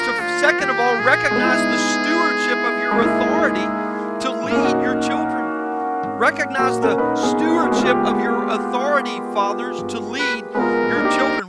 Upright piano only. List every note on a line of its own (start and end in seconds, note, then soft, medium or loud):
0.00 1.30 F3 medium
0.00 1.33 A#3 medium
0.00 1.35 D4 medium
0.00 1.37 F4 medium
1.31 2.90 G#3 medium
1.36 2.93 B3 medium
1.40 2.96 D#4 medium
1.45 2.98 E4 medium
2.91 4.51 G#3 medium
2.96 4.50 A#3 medium
3.00 4.56 D#4 medium
3.05 4.58 E4 medium
4.51 6.50 A#3 medium
4.56 6.53 C#4 medium
4.60 6.55 D#4 medium
4.65 6.57 F#4 medium
6.58 6.82 A#3 medium
6.58 6.81 F#4 medium
6.82 6.97 C#4 medium
6.82 6.97 A#4 medium
6.98 7.21 D#4 medium
6.98 7.21 B4 medium
7.23 7.61 B3 medium
7.23 7.60 G#4 medium
7.63 8.01 A#3 soft
7.63 8.00 F#4 medium
7.71 10.50 G#3 medium
7.76 10.53 B3 medium
7.81 10.55 F4 medium
7.85 10.57 G4 medium
10.55 10.96 G#3 soft
10.55 10.97 B3 soft
10.59 10.98 F4 soft
10.59 10.99 A#4 medium
10.91 11.40 A#3 medium
10.96 11.40 D4 medium
11.00 11.40 D#4 medium
11.05 11.40 G4 medium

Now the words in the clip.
to, second of all, recognize the stewardship of your authority to lead your children. Recognize the stewardship of your authority, fathers, to lead your children.